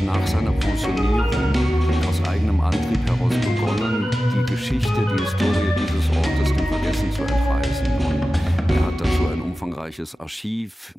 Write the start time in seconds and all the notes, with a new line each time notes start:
Already playing: F#2
0.14 D#3 A#3 C#4 F#4, ride
0.27 D#2, ride
0.39 C#2
0.50 A#1
0.61 G#1 D#4, hi-hat pedal, ride
0.83 D#3 A#3 C#4 F#4, ride
0.96 A#1 G#4, ride
1.18 A#4
1.32 C#2 D#3 A#3 C#4 F#4, hi-hat pedal, ride
1.54 F#4, snare, ride
1.67 D#2
1.80 snare
1.88 D#3 A#3 C#4 F#4, snare
2.01 F2, hi-hat pedal, ride
2.25 ride
2.37 D#2
2.72 A#2 D#3 A#3 C#4 F#4, hi-hat pedal, ride
2.94 kick, ride
3.07 B2, ride
3.30 F#3 A#3 D#4, snare
3.42 G#2 F4, hi-hat pedal, ride
3.55 snare
3.66 G#4, snare
3.77 A#2 A#4, ride
4.02 B4
4.12 B2, hi-hat pedal, ride
4.47 A#2, ride
4.70 kick
4.83 G#2 G#4, hi-hat pedal, ride
5.07 B4
5.18 F#2 C#5, ride
5.40 G#3 C#4 D4 D5, snare, ride
5.53 F2, hi-hat pedal
5.75 F2, snare
5.88 D#2, ride
6.00 snare
6.11 snare
6.23 C#2 D#3 A#3 C#4 D#4 F#4, hi-hat pedal, ride
6.46 F#4, ride
6.58 F#1 D#4, ride
6.71 snare
6.82 snare
6.93 G#1, hi-hat pedal, ride
7.15 C#4, ride
7.27 A#1, ride
7.63 C#2, hi-hat pedal, ride
7.75 A#1
7.85 G#1, ride
7.98 D2, snare
8.11 high tom
8.22 high tom
8.33 F2, floor tom, hi-hat pedal
8.46 floor tom
8.58 floor tom
8.69 D#2 D#3 A#3 C#4 F#4, kick, snare
9.04 D#2 D#3 A#3 C#4 F#4, kick, snare, crash